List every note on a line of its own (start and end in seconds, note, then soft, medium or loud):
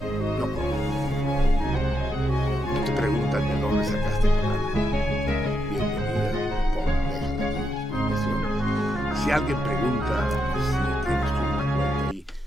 0.00 0.50 G#1 soft
0.00 0.57 G#2 soft
0.00 0.50 G#2 soft
0.00 0.57 D#3 soft
0.00 0.90 G#3 soft
0.00 0.21 C4 soft
0.00 0.37 D#4 soft
0.00 0.22 G#4 medium
0.00 0.21 C5 soft
0.00 0.21 D#5 soft
0.20 0.37 D#4 soft
0.20 0.55 F#4 medium
0.20 1.25 G#4 soft
0.20 0.38 C5 soft
0.20 0.38 D#5 soft
0.38 0.56 C4 soft
0.38 0.57 D#4 soft
0.38 0.57 C5 soft
0.38 0.56 D#5 soft
0.55 1.02 C#2 soft
0.55 1.62 C#3 soft
0.55 1.02 C#3 soft
0.55 0.72 F3 soft
0.55 0.73 F4 medium
0.55 0.74 C#5 soft
0.55 0.73 G#5 soft
0.72 0.91 G#3 soft
0.72 1.62 C#4 soft
0.72 1.08 D#4 medium
0.72 0.92 F5 soft
0.76 0.92 G#4 soft
0.90 1.08 F3 soft
0.90 1.94 G#3 soft
0.90 1.08 G#5 soft
0.95 1.11 C#5 soft
1.07 1.54 C#2 soft
1.07 1.54 C#3 soft
1.07 1.26 G#3 soft
1.07 1.59 C#4 medium
1.07 1.42 F4 soft
1.07 1.25 F5 soft
1.11 1.27 G#4 soft
1.25 1.42 F3 soft
1.25 2.29 G#4 soft
1.25 1.43 C#5 soft
1.25 1.42 G#5 soft
1.43 1.61 G#3 soft
1.43 1.62 F4 soft
1.43 1.62 G#4 soft
1.43 1.61 F5 soft
1.57 2.07 C2 soft
1.57 2.07 C3 soft
1.57 2.67 C3 soft
1.57 1.77 F#3 soft
1.57 1.77 D#4 medium
1.57 1.75 G#5 soft
1.63 1.78 D#5 soft
1.75 2.67 F#3 soft
1.75 1.95 G#3 soft
1.75 2.10 C5 medium
1.75 1.95 F#5 soft
1.80 1.97 C5 soft
1.94 2.13 F#3 soft
1.94 2.99 G#3 soft
1.94 2.12 G#5 soft
1.98 2.14 D#5 soft
2.11 2.59 C2 soft
2.11 2.59 C3 medium
2.11 2.30 G#3 soft
2.11 2.46 F#4 soft
2.11 2.30 G#4 medium
2.11 2.31 C5 soft
2.11 2.30 F#5 soft
2.29 2.47 F#3 soft
2.29 2.65 F#4 medium
2.29 3.34 G#4 soft
2.29 2.47 D#5 soft
2.29 2.47 G#5 soft
2.47 2.65 G#3 soft
2.47 2.66 F#4 soft
2.47 2.66 C5 soft
2.47 2.65 F#5 soft
2.65 3.12 C#2 soft
2.65 3.71 C#3 soft
2.65 3.11 C#3 medium
2.65 2.81 F3 soft
2.65 2.84 F4 medium
2.65 2.82 C#5 soft
2.65 2.81 G#5 soft
2.82 3.00 G#3 soft
2.82 3.71 C#4 soft
2.82 3.17 D#4 medium
2.82 3.00 G#4 soft
2.82 3.00 F5 soft
3.00 3.18 F3 soft
3.00 4.03 G#3 soft
3.00 3.18 C#5 soft
3.00 3.18 G#5 soft
3.17 3.64 C#2 medium
3.17 3.64 C#3 medium
3.17 3.35 G#3 soft
3.17 3.73 C#4 medium
3.17 3.51 F4 soft
3.17 3.35 G#4 soft
3.17 3.36 F5 soft
3.35 3.52 F3 soft
3.35 4.39 G#4 soft
3.35 3.52 C#5 soft
3.35 3.52 G#5 soft
3.52 3.70 G#3 soft
3.52 3.71 F4 soft
3.52 3.70 G#4 soft
3.52 3.70 F5 soft
3.68 3.77 G#1 medium
3.68 4.76 G#2 medium
3.68 3.77 G#2 medium
3.68 3.87 G#3 medium
3.68 3.90 D#4 medium
3.68 3.85 D#5 medium
3.68 5.76 G#5 medium
3.87 3.94 G#1 soft
3.87 3.95 G#2 soft
3.87 4.76 D#3 soft
3.87 3.95 G#3 soft
3.87 3.94 C5 soft
3.87 4.21 C5 medium
4.05 4.12 G#1 soft
4.05 4.12 G#2 soft
4.05 5.08 G#3 soft
4.05 4.12 G#3 soft
4.05 4.12 G#4 soft
4.22 4.30 G#1 medium
4.22 4.30 G#2 medium
4.22 4.39 G#3 medium
4.22 4.55 D#4 soft
4.22 4.39 G#4 medium
4.22 4.39 D#5 medium
4.40 4.48 G#1 soft
4.40 4.47 G#2 soft
4.40 4.48 G#3 soft
4.40 4.73 F#4 medium
4.40 5.43 G#4 soft
4.40 4.49 C5 soft
4.57 5.26 D#4 soft
4.74 4.81 C#2 medium
4.74 4.81 C#3 medium
4.74 5.81 C#3 medium
4.74 4.91 G#3 medium
4.74 4.91 E4 medium
4.74 4.92 E5 medium
4.92 4.99 C#2 soft
4.92 4.99 C#3 soft
4.92 4.99 G#3 soft
4.92 5.81 C#4 soft
4.92 5.26 C#5 medium
4.92 4.99 D#5 soft
5.09 5.16 C#2 soft
5.09 5.16 C#3 soft
5.09 6.14 G#3 soft
5.09 5.17 G#3 soft
5.09 5.18 C#5 soft
5.27 5.34 C#2 medium
5.27 5.34 C#3 medium
5.27 5.44 G#3 medium
5.27 5.61 D#4 soft
5.27 5.47 A#4 medium
5.27 5.43 E5 medium
5.43 5.51 C#2 soft
5.43 5.51 C#3 soft
5.43 5.52 G#3 soft
5.43 7.55 G#4 soft
5.43 5.79 G#4 medium
5.43 5.51 D#5 soft
5.62 6.31 D#4 soft
5.78 5.86 G#1 medium
5.78 5.86 G#2 medium
5.78 6.87 G#2 soft
5.78 5.96 G#3 medium
5.78 5.98 G#4 medium
5.78 5.96 D#5 medium
5.78 6.83 F#5 soft
5.97 6.04 G#1 soft
5.97 6.04 G#2 soft
5.97 6.87 D#3 soft
5.97 6.04 G#3 soft
5.97 6.32 C5 medium
5.97 6.04 C5 soft
6.13 6.21 G#1 soft
6.13 6.21 G#2 soft
6.13 6.21 G#3 soft
6.13 7.02 G#3 soft
6.13 6.22 G#4 soft
6.31 6.39 G#1 medium
6.31 6.39 G#2 medium
6.31 6.48 G#3 medium
6.31 6.66 D#4 soft
6.31 6.53 F4 medium
6.31 6.49 D#5 soft
6.49 6.57 G#1 soft
6.49 6.57 G#2 soft
6.49 6.57 G#3 soft
6.49 6.85 D#4 medium
6.49 6.87 F#4 soft
6.49 6.58 C5 soft
6.67 6.87 D#4 soft
6.84 6.93 C#2 soft
6.84 6.93 C#3 soft
6.84 7.93 C#3 soft
6.84 7.02 G#3 soft
6.84 7.38 C#4 soft
6.84 7.03 C#5 soft
6.84 7.34 F5 soft
7.03 7.10 C#2 soft
7.03 7.10 C#3 soft
7.03 8.26 G#3 soft
7.03 7.11 G#3 soft
7.03 7.11 G#4 soft
7.20 7.28 C#2 soft
7.20 7.28 C#3 soft
7.20 7.28 G#3 soft
7.20 7.93 C#4 soft
7.20 7.28 F4 soft
7.38 7.46 C#2 soft
7.38 7.45 C#3 soft
7.38 7.55 G#3 soft
7.38 7.72 F4 soft
7.38 7.55 C#5 soft
7.38 7.55 F5 soft
7.55 7.63 C#2 soft
7.55 7.63 C#3 soft
7.55 7.64 G#3 soft
7.55 8.61 G#4 soft
7.55 7.64 G#4 soft
7.55 7.75 F#5 soft
7.74 7.93 F4 soft
7.74 7.92 G#5 soft
7.91 8.39 G#1 soft
7.91 8.38 G#2 soft
7.91 8.99 G#2 soft
7.91 8.09 C4 soft
7.91 8.08 D#4 medium
7.91 8.09 D#4 soft
7.91 8.09 C6 soft
8.09 8.99 D#3 soft
8.09 8.28 G#3 soft
8.09 8.28 C4 soft
8.09 8.46 C5 medium
8.09 8.28 G#5 soft
8.27 9.31 G#3 soft
8.27 8.45 C4 soft
8.27 8.45 D#4 soft
8.27 8.45 C6 soft
8.44 8.91 G#1 soft
8.44 8.91 G#2 soft
8.44 8.63 G#3 soft
8.44 8.63 C4 soft
8.44 8.78 D#4 soft
8.44 8.59 G#4 medium
8.44 8.63 G#5 soft
8.60 8.79 C4 soft
8.60 8.79 D#4 soft
8.60 8.97 F#4 medium
8.60 9.67 G#4 soft
8.60 8.79 C6 soft
8.79 8.97 G#3 soft
8.79 8.98 C4 soft
8.79 8.99 D#4 soft
8.79 8.97 G#5 soft
8.95 9.44 C#2 soft
8.95 9.43 C#3 soft
8.95 10.04 C#3 soft
8.95 9.14 F3 soft
8.95 9.13 F4 medium
8.95 9.15 F4 soft
8.95 9.14 F5 soft
9.12 10.04 C#4 soft
9.12 9.47 D#4 medium
9.16 9.33 G#3 soft
9.16 9.33 G#4 soft
9.16 9.33 G#5 soft
9.32 9.50 F3 soft
9.32 10.37 G#3 soft
9.32 9.50 F4 soft
9.32 9.50 F5 soft
9.48 9.96 C#2 soft
9.48 9.96 C#3 soft
9.48 9.68 G#3 soft
9.48 10.00 C#4 medium
9.48 9.84 F4 soft
9.48 9.68 G#4 soft
9.48 9.67 G#5 soft
9.65 9.84 F3 soft
9.65 9.84 F4 soft
9.65 10.71 G#4 soft
9.65 9.83 F5 soft
9.83 10.02 G#3 soft
9.83 10.04 G#4 soft
9.83 10.02 G#5 soft
10.01 10.48 C2 soft
10.01 10.48 C3 soft
10.01 11.09 C3 soft
10.01 10.19 F#3 soft
10.01 10.22 D#4 medium
10.01 10.19 F#4 soft
10.01 10.18 F#5 soft
10.17 11.09 F#3 soft
10.17 10.37 G#3 soft
10.17 10.53 C5 medium
10.17 10.36 G#5 soft
10.22 10.38 G#4 soft
10.36 10.55 F#3 soft
10.36 11.41 G#3 soft
10.36 10.56 F#4 soft
10.36 10.54 F#5 soft
10.53 11.01 C2 soft
10.53 11.01 C3 medium
10.53 10.72 G#3 soft
10.53 10.89 F#4 soft
10.53 10.71 G#4 medium
10.53 10.72 G#4 soft
10.53 10.71 G#5 soft
10.70 10.88 F#3 soft
10.70 11.05 F#4 medium
10.70 10.89 F#4 soft
10.70 11.76 G#4 soft
10.70 10.87 F#5 soft
10.86 11.07 G#3 soft
10.86 11.09 F#4 soft
10.86 11.05 G#5 soft
10.92 11.08 G#4 soft
11.05 11.53 C#2 medium
11.05 11.53 C#3 medium
11.05 12.11 C#3 soft
11.05 11.23 F3 soft
11.05 11.25 F4 medium
11.05 11.24 F4 soft
11.05 11.22 F5 soft
11.23 11.41 G#3 soft
11.23 12.11 C#4 soft
11.23 11.61 D#4 medium
11.23 11.43 G#4 soft
11.23 11.42 G#5 soft
11.41 11.59 F3 soft
11.41 12.11 G#3 soft
11.41 11.60 F4 soft
11.41 11.59 F5 soft
11.58 12.06 C#2 medium
11.58 12.05 C#3 medium
11.58 11.77 G#3 soft
11.58 12.11 C#4 medium
11.58 11.93 F4 soft
11.58 11.78 G#4 soft
11.58 11.76 G#5 soft
11.76 11.93 F3 soft
11.76 11.93 F4 soft
11.76 12.11 G#4 soft
11.76 11.93 F5 soft
11.94 12.11 G#3 soft
11.94 12.11 F4 soft
11.94 12.11 G#4 soft
11.94 12.09 G#5 soft